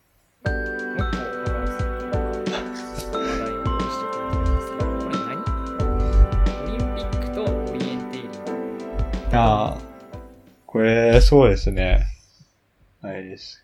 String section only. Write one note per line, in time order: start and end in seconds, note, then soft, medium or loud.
0.46 3.11 G2 medium
0.46 3.11 B3 medium
0.46 3.11 F#4 medium
3.15 5.78 A2 medium
3.15 5.78 G3 medium
3.15 5.78 C4 medium
5.81 8.44 G2 medium
5.81 8.44 G3 medium
5.81 8.44 B3 medium
8.46 11.11 A2 medium
8.46 11.11 C3 medium
8.46 11.11 G3 medium